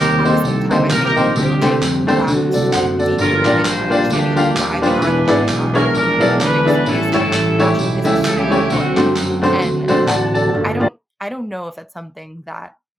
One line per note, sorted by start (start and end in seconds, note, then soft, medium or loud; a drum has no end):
0.00 0.37 D#2 loud
0.00 0.21 C3 medium
0.00 1.32 D#3 medium
0.00 1.32 G3 medium
0.00 1.32 A#3 medium
0.00 1.32 C4 medium
0.00 0.24 D#4 medium
0.00 0.67 G4 medium
0.00 1.34 G4 medium
0.00 0.22 A#4 loud
0.24 0.35 A#3 medium
0.24 0.35 C4 medium
0.24 0.36 D#4 medium
0.24 1.02 D#4 medium
0.24 0.36 G4 medium
0.24 0.72 A4 medium
0.24 0.36 C5 medium
0.24 tambourine medium
0.44 0.66 C2 medium
0.44 tambourine medium
0.70 0.92 D2 medium
0.70 0.81 A#3 medium
0.70 0.81 C4 medium
0.70 0.81 D#4 medium
0.70 0.82 G4 medium
0.70 0.82 C5 medium
0.70 tambourine medium
0.90 1.13 C2 loud
0.90 1.02 A#4 loud
0.90 clap loud
0.90 tambourine loud
1.03 1.34 D#4 medium
1.03 1.34 G4 medium
1.03 1.34 A#4 loud
1.16 1.33 A#1 medium
1.16 1.27 A#3 medium
1.16 1.27 C4 medium
1.16 1.27 D#4 medium
1.16 1.27 G4 medium
1.16 1.27 C5 medium
1.16 tambourine soft
1.35 1.58 D2 loud
1.35 2.25 D3 medium
1.35 2.04 D3 medium
1.35 2.25 G3 medium
1.35 2.26 A3 medium
1.35 2.26 C4 medium
1.35 2.24 C4 medium
1.35 1.82 G4 medium
1.35 2.26 G4 medium
1.35 tambourine medium
1.62 1.79 C2 medium
1.62 1.73 A3 medium
1.62 1.73 C4 medium
1.62 1.73 D4 medium
1.62 1.73 G4 medium
1.62 1.73 C5 medium
1.62 clap medium
1.62 tambourine medium
1.81 2.04 F2 loud
1.81 clap medium
1.81 tambourine medium
2.07 2.25 D#2 medium
2.07 2.18 A3 medium
2.07 2.19 C4 medium
2.07 2.19 D4 medium
2.07 2.19 G4 medium
2.07 2.19 C5 loud
2.07 tambourine medium
2.26 2.50 D2 loud
2.26 2.95 D3 medium
2.26 3.17 D3 medium
2.26 3.17 F#3 medium
2.26 3.17 A3 medium
2.26 3.17 C4 medium
2.26 2.34 F4 medium
2.26 tambourine medium
2.33 3.20 F#4 medium
2.53 2.70 C2 medium
2.53 2.73 A4 medium
2.53 2.72 D5 medium
2.53 tambourine medium
2.72 3.12 F#1 medium
2.72 2.98 C5 medium
2.72 2.98 F#5 medium
2.72 clap loud
2.72 tambourine loud
2.99 3.43 A4 medium
2.99 3.43 D5 medium
2.99 tambourine soft
3.18 3.41 G1 loud
3.18 3.87 G2 medium
3.18 4.99 F3 medium
3.18 4.99 G3 medium
3.18 4.99 A#3 medium
3.18 4.07 D4 medium
3.18 4.99 D4 medium
3.18 3.63 F4 medium
3.18 4.99 G4 medium
3.18 3.43 A#4 loud
3.18 tambourine medium
3.44 3.62 A1 medium
3.44 3.56 A#3 medium
3.44 3.56 D4 medium
3.44 3.56 F4 medium
3.44 3.56 G4 medium
3.44 3.63 A#4 loud
3.44 3.57 D5 medium
3.44 clap medium
3.44 tambourine medium
3.64 4.04 A#1 medium
3.64 4.52 F4 medium
3.64 4.11 C5 loud
3.64 clap loud
3.64 tambourine loud
3.90 4.01 A#3 medium
3.90 4.01 D4 medium
3.90 4.02 F4 medium
3.90 4.02 G4 medium
3.90 4.02 D5 medium
3.90 tambourine medium
4.10 4.50 D2 medium
4.10 4.99 A#3 medium
4.10 4.83 D4 medium
4.10 4.80 G4 loud
4.10 tambourine medium
4.36 4.47 A#3 medium
4.36 4.47 D4 medium
4.36 4.48 F4 medium
4.36 4.48 G4 medium
4.36 4.48 F5 medium
4.36 tambourine medium
4.56 4.95 D#1 loud
4.56 clap loud
4.56 tambourine loud
4.82 4.93 A#3 medium
4.82 4.93 D4 medium
4.82 5.71 D4 medium
4.82 4.93 F4 medium
4.82 4.94 G4 medium
4.82 5.71 G#4 medium
4.82 5.49 B4 loud
4.82 4.94 C5 medium
4.82 tambourine soft
5.02 5.25 E1 loud
5.02 5.71 E3 medium
5.02 6.83 E3 medium
5.02 6.83 G#3 medium
5.02 6.83 B3 medium
5.02 6.83 D4 medium
5.02 6.83 G#4 medium
5.02 tambourine medium
5.28 5.46 G#1 medium
5.28 5.39 B3 medium
5.28 5.39 D4 medium
5.28 5.40 E4 medium
5.28 5.40 G#4 medium
5.28 5.40 D5 medium
5.28 clap medium
5.28 tambourine medium
5.49 5.88 B1 loud
5.49 clap medium
5.49 tambourine medium
5.74 5.85 B3 medium
5.74 5.85 D4 medium
5.74 5.86 E4 medium
5.74 5.86 G#4 medium
5.74 5.93 A#4 medium
5.74 5.86 C#5 medium
5.74 tambourine medium
5.94 6.17 A#1 loud
5.94 6.83 D4 medium
5.94 6.38 A#4 loud
5.94 tambourine medium
6.20 6.38 B1 medium
6.20 6.31 B3 medium
6.20 6.31 D4 medium
6.20 6.31 E4 medium
6.20 6.32 G#4 medium
6.20 6.32 D5 medium
6.20 tambourine medium
6.41 6.80 D2 medium
6.41 6.68 B4 loud
6.41 clap loud
6.41 tambourine loud
6.65 6.77 B3 medium
6.65 6.77 D4 medium
6.65 6.77 E4 medium
6.65 6.78 G#4 medium
6.65 6.86 B4 loud
6.65 6.78 D5 medium
6.65 tambourine soft
6.86 7.09 A1 loud
6.86 7.55 A2 medium
6.86 8.67 E3 medium
6.86 8.67 G3 medium
6.86 8.67 A3 medium
6.86 7.12 C#4 medium
6.86 8.67 C#4 medium
6.86 7.12 E4 medium
6.86 8.67 G4 medium
6.86 7.13 A4 loud
6.86 tambourine medium
7.13 7.30 G1 medium
7.13 7.24 A3 medium
7.13 7.58 C#4 medium
7.13 7.24 C#4 medium
7.13 7.59 E4 medium
7.13 7.24 E4 medium
7.13 7.24 G4 medium
7.13 7.56 A4 loud
7.13 7.24 C#5 medium
7.13 clap medium
7.13 tambourine medium
7.33 7.72 A1 medium
7.33 clap loud
7.33 tambourine loud
7.59 7.69 A3 medium
7.59 7.70 C#4 medium
7.59 8.36 C#4 medium
7.59 7.70 E4 medium
7.59 8.36 E4 medium
7.59 7.70 G4 medium
7.59 8.02 G4 medium
7.59 7.70 C#5 medium
7.59 tambourine medium
7.79 8.01 B1 loud
7.79 tambourine medium
8.04 8.21 C#2 medium
8.04 8.15 A3 medium
8.04 8.16 C#4 medium
8.04 8.16 E4 medium
8.04 8.16 G4 medium
8.04 8.16 E5 medium
8.04 tambourine medium
8.24 8.63 C#2 loud
8.24 8.37 A4 loud
8.24 clap loud
8.24 tambourine loud
8.37 8.68 C#4 medium
8.37 8.68 E4 medium
8.37 8.70 G4 loud
8.50 8.61 A3 medium
8.50 8.61 C#4 medium
8.50 8.62 E4 medium
8.50 8.62 G4 medium
8.50 8.62 C#5 medium
8.50 tambourine soft
8.70 8.92 D2 loud
8.70 10.50 D3 medium
8.70 9.39 D3 medium
8.70 10.50 F#3 medium
8.70 10.50 A3 medium
8.70 9.58 A3 medium
8.70 10.50 C4 medium
8.70 9.58 C4 medium
8.70 8.76 F4 medium
8.70 9.13 F#4 medium
8.70 tambourine medium
8.76 10.53 F#4 medium
8.96 9.13 G2 medium
8.96 9.07 A3 medium
8.96 9.07 C4 medium
8.96 9.08 D4 medium
8.96 9.08 F#4 medium
8.96 9.08 C5 medium
8.96 clap medium
8.96 tambourine medium
9.16 9.55 F#2 loud
9.16 clap medium
9.16 tambourine loud
9.42 9.53 A3 medium
9.42 9.53 C4 medium
9.42 9.53 D4 medium
9.42 9.53 F#4 medium
9.42 9.54 C5 loud
9.42 tambourine medium
9.62 9.85 D2 loud
9.62 tambourine medium
9.88 10.06 A#1 loud
9.88 9.99 A3 medium
9.88 9.99 C4 medium
9.88 9.99 D4 medium
9.88 10.00 F#4 medium
9.88 10.00 C5 medium
9.88 10.07 D5 medium
9.88 tambourine medium
10.08 10.47 A1 medium
10.08 10.33 D5 medium
10.08 10.32 F#5 medium
10.08 10.33 A5 medium
10.08 10.51 A5 medium
10.08 clap loud
10.08 tambourine loud
10.34 10.55 G4 medium
10.34 10.79 A4 medium
10.34 10.78 D5 medium
10.34 10.53 A5 medium
10.34 tambourine soft
10.54 10.77 G1 medium
10.54 10.89 G2 medium
10.54 10.87 A3 soft
10.54 10.87 A#3 soft
10.54 10.81 D4 medium
10.54 10.82 F4 medium
10.54 10.71 A4 loud
10.73 10.81 A4 medium
10.80 10.89 A1 medium
10.80 10.89 A#3 medium
10.80 10.89 D4 medium
10.80 10.89 F4 medium
10.80 10.89 G4 medium
10.80 10.89 A#4 loud
10.80 10.89 D5 medium